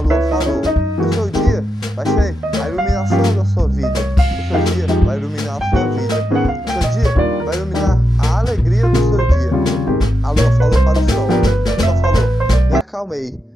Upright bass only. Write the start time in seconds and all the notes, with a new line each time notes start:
0.04 C#2
0.52 E2
0.64 F2
0.76 F#2
1.35 muted upright bass stroke
1.47 G#2
2.18 D#2
2.76 muted upright bass stroke
2.89 G2
3.59 C2
4.31 F2
5.02 G#2
5.59 G2
5.73 G#2
6.45 C#2
6.81 A#2
7.16 D#2
7.87 A#1
8.44 F2
8.58 A#1
9.29 D#2
9.87 G1
10.00 G#1
10.36 A#1
10.72 C2
11.07 G#1
11.43 G1
11.78 F1
12.13 A1
12.49 B1